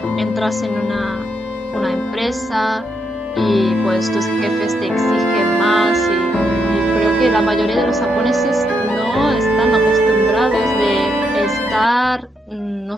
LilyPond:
<<
  \new Staff \with { instrumentName = "Violin" } { \time 6/8 \key a \minor \tempo 4. = 42 c''2~ c''8 d''8 | e''4. f''4. | e''4. d''4 gis''16 b''16 | a''4. b''8. d'''16 c'''16 b''16 | }
  \new Staff \with { instrumentName = "Cello" } { \time 6/8 \key a \minor a4. a8 b8 d'8 | e'4. f'4. | e'4. d'4 gis'16 b'16 | a'4. b'8. d''16 c''16 b'16 | }
  \new Staff \with { instrumentName = "Grand piano" } { \time 6/8 \key a \minor a,4. <a c' c''>4. | a,4. <a c' a'>4. | b,,4. <d' e' gis'>4. | a,,4. <c' e' a'>4. | }
  \new Staff \with { instrumentName = "Viola" } { \time 6/8 \key a \minor c'2. | c'8 a8 b8 c'8 d'8 c'8 | gis8 a8 gis8 b4. | c'8 d'8 c'8 d'4. | }
>>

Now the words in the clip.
entras en una, una empresa y pues tus jefes te exigen más y y creo que la mayoría de los japoneses no están acostumbrados de estar, mm, no